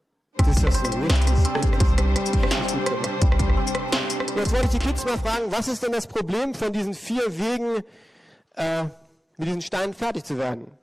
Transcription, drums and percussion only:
0.39 kick, cross-stick, closed hi-hat
0.57 kick, closed hi-hat
0.67 cross-stick
0.75 closed hi-hat
0.85 cross-stick, shaker
0.92 closed hi-hat
1.10 cross-stick, snare, closed hi-hat
1.15 closed hi-hat
1.22 closed hi-hat
1.27 cross-stick, closed hi-hat, shaker
1.45 closed hi-hat
1.55 cross-stick
1.63 kick, closed hi-hat
1.73 cross-stick
1.80 kick, closed hi-hat
1.98 cross-stick, closed hi-hat
2.16 cross-stick, closed hi-hat
2.26 shaker
2.33 kick, closed hi-hat
2.43 cross-stick
2.51 snare, closed hi-hat
2.61 cross-stick
2.69 closed hi-hat, shaker
2.86 cross-stick, closed hi-hat
3.04 cross-stick, closed hi-hat
3.22 kick, closed hi-hat
3.32 cross-stick
3.39 kick, closed hi-hat
3.50 cross-stick
3.67 shaker
3.75 cross-stick, closed hi-hat
3.92 cross-stick, snare, closed hi-hat
4.10 closed hi-hat, shaker
4.20 cross-stick
4.28 closed hi-hat
4.38 cross-stick
4.45 kick, closed hi-hat
4.63 kick, cross-stick, closed hi-hat
4.80 cross-stick, snare, closed hi-hat
4.98 closed hi-hat
5.08 cross-stick, shaker
5.16 kick, closed hi-hat
5.26 cross-stick
5.33 snare, closed hi-hat
5.51 cross-stick, closed hi-hat, shaker
5.57 shaker
5.63 shaker
5.69 cross-stick, closed hi-hat
5.87 closed hi-hat
5.97 cross-stick
5.99 cross-stick
6.00 cross-stick
6.02 cross-stick
6.04 cross-stick
6.07 cross-stick
6.09 cross-stick
6.12 cross-stick

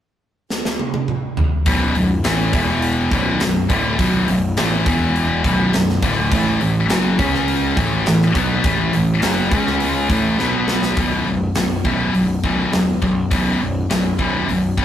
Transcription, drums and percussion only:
0.50 snare
0.65 snare
0.79 high tom
0.94 high tom
1.08 mid tom
1.37 floor tom
1.66 kick, open hi-hat
1.95 open hi-hat
2.24 snare, open hi-hat
2.53 kick, open hi-hat
2.82 open hi-hat
3.11 kick, open hi-hat
3.40 snare, open hi-hat
3.70 kick, open hi-hat
3.99 kick, open hi-hat
4.28 open hi-hat
4.57 snare, open hi-hat
4.86 kick, open hi-hat
5.16 open hi-hat
5.44 kick, open hi-hat
5.73 snare, open hi-hat
5.89 snare
6.03 kick, open hi-hat
6.32 kick, open hi-hat
6.61 open hi-hat
6.90 snare, open hi-hat
7.19 kick, open hi-hat
7.34 snare
7.48 open hi-hat
7.77 kick, open hi-hat
8.06 snare, open hi-hat
8.22 snare
8.35 kick, open hi-hat
8.64 kick, open hi-hat
8.93 open hi-hat
9.22 snare, open hi-hat
9.52 kick, open hi-hat
9.67 snare
9.80 open hi-hat
10.10 kick, open hi-hat
10.39 snare
10.68 snare
10.83 snare
10.97 kick, open hi-hat
11.55 snare, open hi-hat
11.85 kick
12.14 open hi-hat
12.44 kick
12.73 snare, open hi-hat
13.02 kick
13.31 kick, open hi-hat
13.90 snare, open hi-hat
14.19 kick
14.49 open hi-hat
14.78 kick

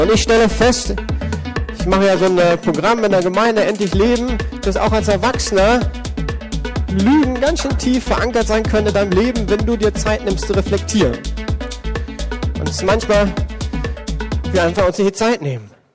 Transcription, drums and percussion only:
0.03 cowbell
0.14 kick
0.27 high conga
0.38 closed hi-hat
0.62 kick, cross-stick, cowbell, high conga
0.85 closed hi-hat
0.98 cross-stick
1.09 kick, high conga
1.21 mid tom, cowbell
1.33 cross-stick, closed hi-hat, mid tom
1.45 high conga
1.56 kick, cross-stick
1.69 cross-stick
1.80 closed hi-hat, mid tom, cowbell
1.92 high conga
2.16 cross-stick
2.27 closed hi-hat, high conga
2.40 mid tom, cowbell
2.51 cross-stick
2.63 closed hi-hat
2.74 closed hi-hat, mid tom, high conga
2.87 cross-stick
2.98 cowbell
3.10 mid tom, high conga
3.22 closed hi-hat
3.34 closed hi-hat
3.45 cross-stick
3.58 cross-stick, cowbell, high conga
3.69 closed hi-hat
3.75 closed hi-hat
3.81 closed hi-hat
3.87 closed hi-hat
3.92 kick, maracas
4.05 cowbell, high conga, maracas
4.15 closed hi-hat, maracas
4.27 maracas
4.40 kick, cross-stick, maracas
4.52 high conga
4.63 closed hi-hat, cowbell, maracas
4.76 cross-stick, maracas
4.87 kick, high conga, maracas
4.99 mid tom, maracas
5.10 cross-stick, closed hi-hat, mid tom, maracas
5.23 cowbell, maracas
5.33 kick, cross-stick, high conga, maracas
5.47 cross-stick, maracas
5.57 closed hi-hat, mid tom, maracas
5.70 high conga, maracas
5.81 kick, cowbell, maracas
5.94 maracas
6.05 kick, closed hi-hat, maracas
6.17 mid tom, high conga, maracas
6.29 kick, cross-stick, maracas
6.41 cowbell
6.52 closed hi-hat, mid tom, high conga, maracas
6.65 cross-stick, maracas
6.76 kick, maracas
6.88 mid tom, maracas
6.99 closed hi-hat, cowbell, high conga, maracas
7.12 maracas
7.23 kick, cross-stick, maracas
7.35 cross-stick, high conga, maracas
7.46 closed hi-hat, maracas
7.59 cowbell, maracas
7.70 kick, maracas
7.83 high conga, maracas
7.94 closed hi-hat, maracas
8.06 maracas
8.17 kick, cross-stick, cowbell, high conga, maracas
8.41 closed hi-hat, maracas
8.53 cross-stick, maracas
8.64 kick, high conga, maracas
8.77 mid tom, cowbell, maracas
8.88 cross-stick, closed hi-hat, mid tom, maracas
9.01 high conga, maracas
9.12 kick, cross-stick, maracas
9.24 cross-stick, maracas
9.36 closed hi-hat, mid tom, cowbell, maracas
9.48 high conga, maracas
9.59 kick, maracas
9.71 maracas
9.82 kick, closed hi-hat, high conga, maracas
9.95 mid tom, cowbell, maracas
10.06 kick, cross-stick, maracas
10.30 closed hi-hat, mid tom, high conga, maracas
10.42 cross-stick, maracas
10.53 kick, cowbell, maracas
10.65 mid tom, high conga, maracas
10.77 closed hi-hat, maracas
10.90 closed hi-hat, maracas
11.00 kick, cross-stick, maracas
11.13 cross-stick, cowbell, high conga, maracas
11.25 closed hi-hat, maracas
11.37 maracas
11.48 kick, maracas
11.61 cowbell, high conga, maracas
11.71 closed hi-hat, maracas
11.85 maracas
11.95 kick, cross-stick, maracas
12.08 high conga
12.19 closed hi-hat, cowbell, maracas
12.31 cross-stick, maracas
12.43 kick, high conga, maracas
12.55 mid tom, maracas
12.66 cross-stick, closed hi-hat, mid tom, maracas
12.79 cowbell, maracas
12.90 kick, cross-stick, high conga, maracas
13.02 cross-stick, maracas
13.14 closed hi-hat, mid tom, maracas
13.26 high conga, maracas
13.37 kick, cowbell, maracas
13.49 maracas
13.61 kick, closed hi-hat, maracas
13.73 mid tom, high conga, maracas
13.84 kick, cross-stick, maracas
13.97 cowbell
14.07 closed hi-hat, mid tom, high conga, maracas
14.19 cross-stick, maracas
14.32 kick, maracas
14.44 mid tom, maracas
14.55 closed hi-hat, cowbell, high conga, maracas
14.68 maracas
14.79 kick, cross-stick, maracas

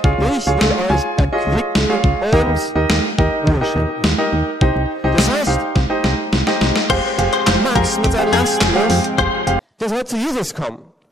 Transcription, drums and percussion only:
0.04 kick
0.61 snare
1.19 kick
1.75 snare
2.04 kick
2.33 kick
2.90 snare
3.19 kick
3.47 kick
4.04 snare
4.61 kick
5.18 snare
5.76 kick, snare
6.04 snare
6.33 snare
6.47 snare
6.61 snare
6.76 snare
6.90 kick, closed hi-hat, crash
7.19 closed hi-hat
7.33 closed hi-hat
7.47 snare, clap, closed hi-hat
7.76 kick, closed hi-hat
7.90 closed hi-hat
8.04 kick, closed hi-hat
8.33 closed hi-hat
8.47 closed hi-hat
8.61 snare, clap, closed hi-hat
8.90 open hi-hat
9.04 closed hi-hat
9.18 kick, closed hi-hat
9.47 closed hi-hat

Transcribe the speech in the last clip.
Ich will euch erquicken und Ruhe schenken. Das heißt, Max mit seinen Lasten, ne, der soll zu Jesus kommen.